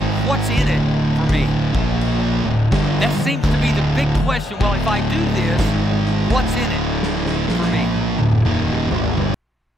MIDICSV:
0, 0, Header, 1, 6, 480
1, 0, Start_track
1, 0, Tempo, 717703
1, 859, Time_signature, 4, 2, 24, 8
1, 6249, End_track
2, 0, Start_track
2, 0, Title_t, "Distorted electric guitar"
2, 0, Program_c, 0, 30
2, 0, Note_on_c, 0, 44, 92
2, 0, Note_on_c, 0, 51, 100
2, 0, Note_on_c, 0, 56, 112
2, 374, Note_off_c, 0, 44, 0
2, 375, Note_off_c, 0, 51, 0
2, 377, Note_off_c, 0, 56, 0
2, 381, Note_on_c, 0, 38, 105
2, 382, Note_on_c, 0, 45, 99
2, 386, Note_on_c, 0, 50, 108
2, 1154, Note_off_c, 0, 38, 0
2, 1155, Note_off_c, 0, 45, 0
2, 1157, Note_off_c, 0, 50, 0
2, 1162, Note_on_c, 0, 46, 92
2, 1165, Note_on_c, 0, 53, 105
2, 1169, Note_on_c, 0, 58, 97
2, 1633, Note_off_c, 0, 46, 0
2, 1634, Note_off_c, 0, 53, 0
2, 1636, Note_off_c, 0, 58, 0
2, 1643, Note_on_c, 0, 38, 67
2, 1647, Note_on_c, 0, 45, 81
2, 1783, Note_off_c, 0, 38, 0
2, 1785, Note_off_c, 0, 45, 0
2, 1817, Note_on_c, 0, 43, 104
2, 1820, Note_on_c, 0, 50, 109
2, 1822, Note_on_c, 0, 55, 105
2, 2112, Note_off_c, 0, 43, 0
2, 2114, Note_off_c, 0, 50, 0
2, 2114, Note_off_c, 0, 55, 0
2, 2293, Note_on_c, 0, 38, 95
2, 2299, Note_on_c, 0, 45, 108
2, 2302, Note_on_c, 0, 50, 104
2, 2769, Note_off_c, 0, 38, 0
2, 2773, Note_off_c, 0, 45, 0
2, 2774, Note_off_c, 0, 50, 0
2, 3076, Note_on_c, 0, 38, 99
2, 3079, Note_on_c, 0, 45, 109
2, 3083, Note_on_c, 0, 50, 96
2, 3728, Note_off_c, 0, 38, 0
2, 3730, Note_off_c, 0, 45, 0
2, 3732, Note_off_c, 0, 50, 0
2, 3733, Note_on_c, 0, 44, 97
2, 3739, Note_on_c, 0, 51, 100
2, 3740, Note_on_c, 0, 56, 105
2, 4209, Note_off_c, 0, 44, 0
2, 4212, Note_off_c, 0, 51, 0
2, 4212, Note_off_c, 0, 56, 0
2, 4216, Note_on_c, 0, 38, 97
2, 4220, Note_on_c, 0, 45, 100
2, 4222, Note_on_c, 0, 50, 107
2, 4991, Note_off_c, 0, 38, 0
2, 4992, Note_off_c, 0, 45, 0
2, 4994, Note_off_c, 0, 50, 0
2, 5002, Note_on_c, 0, 46, 90
2, 5005, Note_on_c, 0, 53, 107
2, 5006, Note_on_c, 0, 58, 98
2, 5472, Note_off_c, 0, 46, 0
2, 5473, Note_off_c, 0, 53, 0
2, 5474, Note_off_c, 0, 58, 0
2, 5480, Note_on_c, 0, 38, 71
2, 5486, Note_on_c, 0, 45, 75
2, 5621, Note_off_c, 0, 38, 0
2, 5624, Note_off_c, 0, 45, 0
2, 5650, Note_on_c, 0, 39, 97
2, 5655, Note_on_c, 0, 46, 101
2, 5657, Note_on_c, 0, 51, 112
2, 5949, Note_off_c, 0, 39, 0
2, 5950, Note_off_c, 0, 51, 0
2, 5951, Note_off_c, 0, 46, 0
2, 5956, Note_on_c, 0, 44, 101
2, 5958, Note_on_c, 0, 51, 93
2, 5959, Note_on_c, 0, 56, 104
2, 6127, Note_off_c, 0, 44, 0
2, 6130, Note_off_c, 0, 51, 0
2, 6130, Note_on_c, 0, 43, 94
2, 6131, Note_off_c, 0, 56, 0
2, 6133, Note_on_c, 0, 50, 104
2, 6137, Note_on_c, 0, 55, 109
2, 6249, Note_off_c, 0, 43, 0
2, 6249, Note_off_c, 0, 50, 0
2, 6249, Note_off_c, 0, 55, 0
2, 6249, End_track
3, 0, Start_track
3, 0, Title_t, "Fingered electric bass"
3, 0, Program_c, 1, 33
3, 0, Note_on_c, 1, 32, 100
3, 357, Note_off_c, 1, 32, 0
3, 385, Note_on_c, 1, 26, 97
3, 1139, Note_off_c, 1, 26, 0
3, 1167, Note_on_c, 1, 34, 99
3, 1618, Note_off_c, 1, 34, 0
3, 1641, Note_on_c, 1, 26, 88
3, 1805, Note_off_c, 1, 26, 0
3, 1820, Note_on_c, 1, 31, 108
3, 2101, Note_off_c, 1, 31, 0
3, 2301, Note_on_c, 1, 26, 98
3, 2752, Note_off_c, 1, 26, 0
3, 3080, Note_on_c, 1, 26, 101
3, 3709, Note_off_c, 1, 26, 0
3, 3739, Note_on_c, 1, 32, 102
3, 4190, Note_off_c, 1, 32, 0
3, 4218, Note_on_c, 1, 26, 104
3, 4974, Note_off_c, 1, 26, 0
3, 5003, Note_on_c, 1, 34, 100
3, 5455, Note_off_c, 1, 34, 0
3, 5480, Note_on_c, 1, 26, 83
3, 5644, Note_off_c, 1, 26, 0
3, 5653, Note_on_c, 1, 27, 108
3, 5938, Note_off_c, 1, 27, 0
3, 5959, Note_on_c, 1, 32, 102
3, 6124, Note_off_c, 1, 32, 0
3, 6136, Note_on_c, 1, 31, 95
3, 6249, Note_off_c, 1, 31, 0
3, 6249, End_track
4, 0, Start_track
4, 0, Title_t, "Muted distorted electric guitar strokes"
4, 2119, Note_on_c, 9, 29, 63
4, 2186, Note_off_c, 9, 29, 0
4, 6249, End_track
5, 0, Start_track
5, 0, Title_t, "Muted fingered electric bass strokes"
5, 2120, Note_on_c, 9, 29, 44
5, 2187, Note_off_c, 9, 29, 0
5, 6249, End_track
6, 0, Start_track
6, 0, Title_t, "Drums"
6, 386, Note_on_c, 9, 36, 104
6, 388, Note_on_c, 9, 49, 64
6, 453, Note_off_c, 9, 36, 0
6, 455, Note_off_c, 9, 49, 0
6, 865, Note_on_c, 9, 36, 119
6, 868, Note_on_c, 9, 49, 75
6, 932, Note_off_c, 9, 36, 0
6, 935, Note_off_c, 9, 49, 0
6, 1168, Note_on_c, 9, 36, 115
6, 1235, Note_off_c, 9, 36, 0
6, 1345, Note_on_c, 9, 49, 69
6, 1412, Note_off_c, 9, 49, 0
6, 1820, Note_on_c, 9, 36, 99
6, 1820, Note_on_c, 9, 49, 71
6, 1825, Note_on_c, 9, 38, 110
6, 1887, Note_off_c, 9, 36, 0
6, 1887, Note_off_c, 9, 49, 0
6, 1892, Note_off_c, 9, 38, 0
6, 2130, Note_on_c, 9, 38, 32
6, 2197, Note_off_c, 9, 38, 0
6, 2299, Note_on_c, 9, 36, 112
6, 2301, Note_on_c, 9, 49, 71
6, 2366, Note_off_c, 9, 36, 0
6, 2367, Note_off_c, 9, 49, 0
6, 2777, Note_on_c, 9, 36, 114
6, 2779, Note_on_c, 9, 49, 72
6, 2844, Note_off_c, 9, 36, 0
6, 2846, Note_off_c, 9, 49, 0
6, 3081, Note_on_c, 9, 36, 116
6, 3148, Note_off_c, 9, 36, 0
6, 3261, Note_on_c, 9, 49, 68
6, 3328, Note_off_c, 9, 49, 0
6, 3737, Note_on_c, 9, 36, 111
6, 3738, Note_on_c, 9, 49, 60
6, 3743, Note_on_c, 9, 38, 113
6, 3804, Note_off_c, 9, 36, 0
6, 3805, Note_off_c, 9, 49, 0
6, 3810, Note_off_c, 9, 38, 0
6, 4049, Note_on_c, 9, 38, 34
6, 4116, Note_off_c, 9, 38, 0
6, 4216, Note_on_c, 9, 36, 105
6, 4217, Note_on_c, 9, 49, 59
6, 4283, Note_off_c, 9, 36, 0
6, 4284, Note_off_c, 9, 49, 0
6, 4701, Note_on_c, 9, 38, 70
6, 4767, Note_off_c, 9, 38, 0
6, 4855, Note_on_c, 9, 38, 61
6, 4922, Note_off_c, 9, 38, 0
6, 5006, Note_on_c, 9, 38, 83
6, 5073, Note_off_c, 9, 38, 0
6, 5094, Note_on_c, 9, 38, 66
6, 5161, Note_off_c, 9, 38, 0
6, 5172, Note_on_c, 9, 48, 85
6, 5239, Note_off_c, 9, 48, 0
6, 5322, Note_on_c, 9, 48, 69
6, 5389, Note_off_c, 9, 48, 0
6, 5475, Note_on_c, 9, 48, 94
6, 5542, Note_off_c, 9, 48, 0
6, 5562, Note_on_c, 9, 47, 83
6, 5629, Note_off_c, 9, 47, 0
6, 5653, Note_on_c, 9, 47, 88
6, 5720, Note_off_c, 9, 47, 0
6, 5806, Note_on_c, 9, 47, 81
6, 5873, Note_off_c, 9, 47, 0
6, 5959, Note_on_c, 9, 45, 98
6, 6026, Note_off_c, 9, 45, 0
6, 6048, Note_on_c, 9, 45, 92
6, 6115, Note_off_c, 9, 45, 0
6, 6135, Note_on_c, 9, 45, 105
6, 6202, Note_off_c, 9, 45, 0
6, 6249, End_track
0, 0, End_of_file